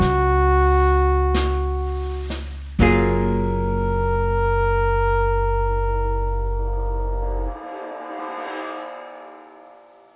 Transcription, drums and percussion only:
0.01 brush sweep soft
0.01 snare soft
1.34 brush sweep soft
1.34 snare soft
1.34 hi-hat pedal soft
2.30 snare soft
2.79 kick soft
2.79 ride medium
3.82 cymbal swell soft

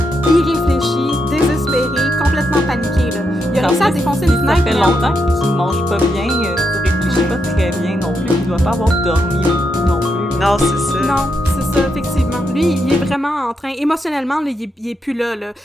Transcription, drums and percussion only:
0.11 closed hi-hat medium
0.24 snare loud
0.24 clap medium
0.54 closed hi-hat medium
0.67 kick medium
0.67 closed hi-hat soft
0.83 closed hi-hat medium
1.13 closed hi-hat medium
1.27 closed hi-hat soft
1.39 snare loud
1.39 clap medium
1.54 closed hi-hat soft
1.69 open hi-hat medium
1.83 closed hi-hat medium
1.97 closed hi-hat loud
2.12 closed hi-hat soft
2.25 kick medium
2.25 clap medium
2.25 closed hi-hat medium
2.40 closed hi-hat medium
2.54 snare loud
2.54 clap medium
2.83 closed hi-hat medium
2.97 kick medium
2.97 closed hi-hat soft
3.11 closed hi-hat medium
3.41 closed hi-hat medium
3.55 closed hi-hat soft
3.70 snare loud
3.70 clap medium
3.99 closed hi-hat medium
4.13 closed hi-hat medium
4.27 kick loud
4.27 closed hi-hat medium
4.56 kick medium
4.56 clap medium
4.56 closed hi-hat medium
4.71 closed hi-hat medium
4.84 snare loud
4.84 clap medium
5.00 closed hi-hat soft
5.15 closed hi-hat medium
5.28 kick medium
5.28 closed hi-hat soft
5.43 closed hi-hat medium
5.72 closed hi-hat medium
5.87 closed hi-hat soft
6.00 snare loud
6.00 clap medium
6.15 snare soft
6.15 closed hi-hat soft
6.30 closed hi-hat medium
6.43 closed hi-hat medium
6.57 closed hi-hat medium
6.73 closed hi-hat soft
6.86 kick medium
6.86 clap medium
6.86 closed hi-hat medium
7.01 closed hi-hat medium
7.14 snare loud
7.14 clap medium
7.29 closed hi-hat soft
7.44 closed hi-hat medium
7.57 kick medium
7.57 closed hi-hat medium
7.72 closed hi-hat medium
8.01 closed hi-hat medium
8.15 closed hi-hat soft
8.29 snare loud
8.29 clap medium
8.58 kick loud
8.58 closed hi-hat medium
8.72 closed hi-hat medium
8.87 kick loud
8.87 closed hi-hat medium
9.15 kick medium
9.15 clap medium
9.15 closed hi-hat medium
9.30 closed hi-hat medium
9.44 snare loud
9.44 clap medium
9.59 closed hi-hat soft
9.74 closed hi-hat medium
9.87 kick medium
9.87 closed hi-hat medium
10.02 closed hi-hat medium
10.31 closed hi-hat medium
10.46 closed hi-hat medium
10.59 snare loud
10.59 clap medium
10.75 snare soft
10.89 closed hi-hat medium
11.03 closed hi-hat medium
11.17 closed hi-hat medium
11.32 closed hi-hat soft
11.46 kick medium
11.46 clap medium
11.46 closed hi-hat medium
11.61 closed hi-hat medium
11.74 snare loud
11.74 clap medium
12.04 closed hi-hat medium
12.18 kick medium
12.18 closed hi-hat medium
12.32 closed hi-hat medium
12.47 closed hi-hat soft
12.62 closed hi-hat medium
12.76 closed hi-hat medium
12.91 snare loud
12.91 clap medium

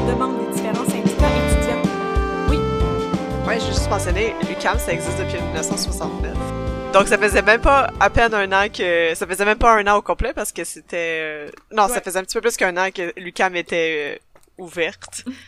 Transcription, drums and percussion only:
0.56 snare soft
0.73 snare medium
0.88 snare medium
1.05 snare medium
1.19 kick loud
1.19 crash loud
1.19 muted conga soft
1.52 kick medium
1.52 closed hi-hat medium
1.52 muted conga medium
1.84 snare loud
1.84 closed hi-hat loud
1.84 high conga medium
2.15 kick medium
2.15 closed hi-hat medium
2.48 kick medium
2.48 closed hi-hat medium
2.48 muted conga medium
2.80 kick loud
2.80 closed hi-hat medium
2.80 muted conga medium
2.80 low conga medium
2.99 snare soft
2.99 closed hi-hat soft
3.13 snare loud
3.13 closed hi-hat loud
3.13 high conga medium
3.30 closed hi-hat medium
3.44 open hi-hat medium
3.44 high conga medium
3.77 kick loud
3.77 closed hi-hat loud
4.10 kick medium
4.10 closed hi-hat medium
4.10 muted conga soft
4.42 snare loud
4.42 closed hi-hat loud
4.42 high conga medium
4.74 kick medium
4.74 closed hi-hat medium
4.91 low conga medium
5.07 closed hi-hat medium
5.07 muted conga medium
5.38 closed hi-hat medium
5.38 muted conga medium
5.56 snare soft
5.56 closed hi-hat medium
5.71 snare loud
5.71 closed hi-hat loud
5.71 high conga medium
5.88 kick medium
5.88 closed hi-hat medium
6.02 open hi-hat medium
6.02 high conga medium
6.20 kick medium
6.35 kick loud
6.35 closed hi-hat loud
6.35 muted conga soft
6.67 kick medium
6.67 closed hi-hat medium
6.67 muted conga medium
6.99 snare loud
6.99 closed hi-hat loud
6.99 high conga medium
7.31 kick medium
7.31 closed hi-hat medium
7.63 kick medium
7.63 closed hi-hat loud
7.63 muted conga soft
7.95 kick medium
7.95 closed hi-hat medium
7.95 muted conga medium
7.95 low conga medium
8.14 snare soft
8.14 closed hi-hat soft
8.28 snare loud
8.28 closed hi-hat medium
8.28 high conga medium
8.59 kick medium
8.59 open hi-hat medium
8.59 high conga medium
8.92 closed hi-hat medium
8.92 muted conga soft
9.11 snare soft
9.24 kick medium
9.24 closed hi-hat medium
9.24 muted conga soft
9.57 snare loud
9.57 closed hi-hat loud
9.57 high conga medium
9.89 kick medium
9.89 closed hi-hat medium
10.06 low conga medium
10.21 closed hi-hat medium
10.21 muted conga soft
10.53 closed hi-hat medium
10.53 muted conga medium
10.71 closed hi-hat soft
10.86 snare loud
10.86 closed hi-hat loud
10.86 high conga medium
11.03 kick medium
11.03 closed hi-hat medium
11.16 open hi-hat medium
11.16 high conga medium
11.35 kick loud

